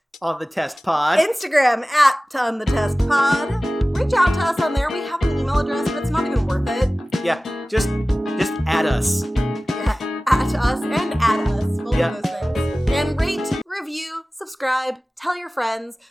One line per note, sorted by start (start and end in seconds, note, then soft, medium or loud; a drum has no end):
0.14 closed hi-hat medium
0.77 closed hi-hat medium
1.40 closed hi-hat medium
2.05 closed hi-hat medium
2.67 3.05 F#1 loud
2.67 2.88 A#3 medium
2.67 2.91 A#3 medium
2.67 2.91 C#4 medium
2.67 2.85 E4 loud
2.67 2.91 E4 medium
2.67 2.91 G#4 medium
2.67 2.84 G#4 medium
2.67 kick loud
2.67 closed hi-hat medium
2.86 muted clean electric guitar stroke medium
2.99 3.44 A#3 medium
2.99 3.44 C#4 medium
2.99 3.44 E4 medium
2.99 3.44 A#4 medium
2.99 muted clean electric guitar stroke soft
2.99 kick medium
2.99 closed hi-hat medium
3.16 3.28 A#3 soft
3.16 3.29 E4 soft
3.16 3.30 G#4 medium
3.16 snare soft
3.30 3.51 A#3 medium
3.30 3.48 E4 medium
3.30 3.47 G#4 medium
3.30 muted fingered electric bass stroke soft
3.30 snare loud
3.30 closed hi-hat medium
3.48 3.60 A#1 medium
3.48 muted clean electric guitar stroke soft
3.62 3.80 A#3 medium
3.62 4.50 A#3 medium
3.62 4.50 C#4 medium
3.62 3.80 E4 medium
3.62 4.50 E4 medium
3.62 4.50 G#4 medium
3.62 3.79 G#4 medium
3.62 snare soft
3.62 closed hi-hat medium
3.80 3.92 F#1 medium
3.80 muted clean electric guitar stroke soft
3.80 kick medium
3.95 4.09 C#2 loud
3.95 muted clean electric guitar stroke soft
3.95 closed hi-hat loud
4.13 muted clean electric guitar stroke medium
4.13 snare soft
4.26 4.40 F#2 loud
4.26 4.47 A#3 medium
4.26 4.44 E4 medium
4.26 4.43 G#4 medium
4.26 kick medium
4.26 closed hi-hat medium
4.44 muted clean electric guitar stroke soft
4.44 snare soft
4.57 4.79 A#3 medium
4.57 4.76 E4 medium
4.57 4.74 G#4 medium
4.57 snare loud
4.57 closed hi-hat medium
4.76 muted clean electric guitar stroke soft
4.76 kick medium
4.89 5.07 A#3 medium
4.89 5.07 E4 medium
4.89 5.06 G#4 medium
4.89 closed hi-hat medium
5.07 muted clean electric guitar stroke soft
5.21 5.60 F#1 loud
5.21 5.42 A#3 medium
5.21 5.45 A#3 medium
5.21 5.45 C#4 medium
5.21 5.39 E4 medium
5.21 5.45 E4 medium
5.21 5.45 G#4 loud
5.21 5.38 G#4 loud
5.21 kick loud
5.21 closed hi-hat medium
5.39 muted clean electric guitar stroke medium
5.53 5.98 A#3 medium
5.53 5.98 C#4 medium
5.53 5.99 E4 medium
5.53 5.99 G#4 medium
5.53 muted clean electric guitar stroke soft
5.53 kick medium
5.53 closed hi-hat medium
5.71 5.85 A#3 soft
5.71 5.85 E4 soft
5.71 5.85 G#4 medium
5.85 6.07 A#3 medium
5.85 6.03 E4 medium
5.85 6.02 G#4 medium
5.85 muted fingered electric bass stroke medium
5.85 snare loud
5.85 closed hi-hat medium
6.04 6.14 A#1 medium
6.04 muted clean electric guitar stroke medium
6.17 6.34 A#3 medium
6.17 7.05 A#3 medium
6.17 7.05 C#4 medium
6.17 6.34 E4 medium
6.17 7.05 E4 medium
6.17 7.05 F#4 medium
6.17 6.33 G#4 medium
6.17 closed hi-hat medium
6.34 6.46 F#1 medium
6.34 muted clean electric guitar stroke soft
6.34 kick medium
6.34 snare soft
6.49 6.63 C#2 loud
6.49 muted clean electric guitar stroke soft
6.49 closed hi-hat loud
6.67 6.79 A#3 medium
6.67 6.80 E4 medium
6.67 6.81 G#4 loud
6.81 6.95 F#2 medium
6.81 muted clean electric guitar stroke soft
6.81 kick medium
6.81 closed hi-hat medium
6.99 muted clean electric guitar stroke soft
7.13 7.34 A#3 medium
7.13 7.32 E4 medium
7.13 7.30 G#4 medium
7.13 snare loud
7.13 closed hi-hat loud
7.31 muted clean electric guitar stroke soft
7.31 snare soft
7.45 7.62 A#3 medium
7.45 7.63 E4 medium
7.45 7.62 G#4 medium
7.45 closed hi-hat medium
7.63 muted clean electric guitar stroke soft
7.77 8.15 B1 loud
7.77 7.98 A3 medium
7.77 8.00 A3 medium
7.77 8.00 C#4 medium
7.77 8.00 D#4 medium
7.77 7.95 D#4 medium
7.77 8.00 G#4 medium
7.77 7.94 G#4 medium
7.77 kick loud
7.77 closed hi-hat medium
7.95 muted clean electric guitar stroke soft
8.09 8.53 A3 medium
8.09 8.53 C#4 medium
8.09 8.53 D#4 medium
8.09 8.53 G#4 medium
8.09 muted clean electric guitar stroke soft
8.09 kick medium
8.09 closed hi-hat medium
8.26 8.39 A3 soft
8.26 8.39 D#4 medium
8.26 8.40 G#4 medium
8.26 snare soft
8.40 8.61 A3 medium
8.40 8.58 D#4 medium
8.40 8.57 G#4 medium
8.40 muted fingered electric bass stroke soft
8.40 snare loud
8.40 closed hi-hat medium
8.58 8.70 D#2 medium
8.58 muted clean electric guitar stroke soft
8.72 8.89 A3 medium
8.72 9.60 A3 medium
8.72 9.60 C#4 medium
8.72 9.60 D#4 medium
8.72 8.90 D#4 medium
8.72 9.60 G#4 loud
8.72 8.89 G#4 medium
8.72 snare soft
8.72 closed hi-hat medium
8.90 9.01 B1 medium
8.90 muted clean electric guitar stroke soft
8.90 kick medium
9.04 9.19 F#2 loud
9.04 muted clean electric guitar stroke soft
9.04 closed hi-hat loud
9.22 muted clean electric guitar stroke soft
9.22 snare soft
9.36 9.50 B2 medium
9.36 9.57 A3 medium
9.36 9.54 D#4 medium
9.36 9.53 G#4 medium
9.36 kick medium
9.36 closed hi-hat medium
9.54 muted clean electric guitar stroke soft
9.54 snare soft
9.68 9.89 A3 medium
9.68 9.87 D#4 medium
9.68 9.85 G#4 medium
9.68 snare loud
9.68 closed hi-hat loud
9.86 muted clean electric guitar stroke soft
9.86 kick loud
10.00 10.17 A3 medium
10.00 10.18 D#4 medium
10.00 10.17 G#4 medium
10.00 closed hi-hat medium
10.18 muted clean electric guitar stroke soft
10.32 10.70 B1 loud
10.32 10.55 A3 medium
10.32 10.53 A3 medium
10.32 10.55 C#4 medium
10.32 10.55 D#4 medium
10.32 10.50 D#4 medium
10.32 10.55 F#4 medium
10.32 10.50 G#4 loud
10.32 kick loud
10.32 closed hi-hat medium
10.51 muted clean electric guitar stroke medium
10.64 11.08 A3 medium
10.64 11.08 C#4 medium
10.64 11.08 D#4 medium
10.64 11.09 F#4 medium
10.64 muted clean electric guitar stroke soft
10.64 kick medium
10.64 closed hi-hat medium
10.82 10.95 A3 soft
10.82 10.96 D#4 soft
10.82 10.95 G#4 medium
10.96 11.17 A3 medium
10.96 11.15 D#4 medium
10.96 11.14 G#4 loud
10.96 muted fingered electric bass stroke soft
10.96 snare loud
10.96 closed hi-hat medium
11.14 11.25 D#2 medium
11.14 muted clean electric guitar stroke soft
11.27 12.15 A3 medium
11.27 11.46 A3 medium
11.27 12.15 C#4 medium
11.27 12.15 D#4 medium
11.27 11.46 D#4 medium
11.27 12.15 G#4 medium
11.27 11.46 G#4 medium
11.27 open hi-hat medium
11.46 11.57 B1 medium
11.46 muted clean electric guitar stroke soft
11.46 kick medium
11.46 snare soft
11.61 11.74 F#2 medium
11.61 muted clean electric guitar stroke soft
11.61 closed hi-hat medium
11.79 muted clean electric guitar stroke soft
11.92 12.05 B2 medium
11.92 12.13 A3 medium
11.92 12.11 D#4 medium
11.92 12.10 G#4 medium
11.92 kick medium
11.92 closed hi-hat medium
12.11 muted clean electric guitar stroke soft
12.24 12.41 C#5 medium
12.24 12.41 F#5 medium
12.24 snare loud
12.24 closed hi-hat loud
12.41 12.52 D#1 medium
12.41 12.55 A4 medium
12.41 12.55 D#5 medium
12.41 muted clean electric guitar stroke soft
12.41 snare soft
12.55 12.69 E1 medium
12.55 12.77 A3 medium
12.55 12.74 D#4 medium
12.55 12.73 G#4 medium
12.55 12.72 C#5 medium
12.55 open hi-hat medium
12.73 12.87 F1 medium
12.73 13.04 F#4 medium
12.73 13.04 B4 medium
12.73 muted clean electric guitar stroke soft
12.87 13.25 F#1 loud
12.87 13.10 A#3 medium
12.87 13.09 A#3 medium
12.87 13.10 C#4 medium
12.87 13.10 E4 medium
12.87 13.07 E4 medium
12.87 13.10 G#4 medium
12.87 13.05 G#4 medium
12.87 kick loud
12.87 closed hi-hat medium
13.06 muted clean electric guitar stroke soft
13.19 13.62 A#3 medium
13.19 13.62 C#4 medium
13.19 13.62 E4 medium
13.19 13.62 G#4 medium
13.19 muted clean electric guitar stroke soft
13.19 kick medium
13.19 closed hi-hat medium
13.37 13.51 A#3 soft
13.37 13.51 E4 soft
13.37 13.51 G#4 medium
13.37 snare soft
13.51 13.62 A#3 medium
13.51 13.62 E4 medium
13.51 13.62 G#4 loud
13.51 muted fingered electric bass stroke soft
13.51 snare loud
13.51 closed hi-hat medium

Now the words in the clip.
on the test pod. Instagram at on the test pod. Reach out to us on there. We have an email address, but it's not even worth it. yeah, just just add us. Yeah, at us and at us, both Yeah. of those things. And rate, review, subscribe, tell your friends.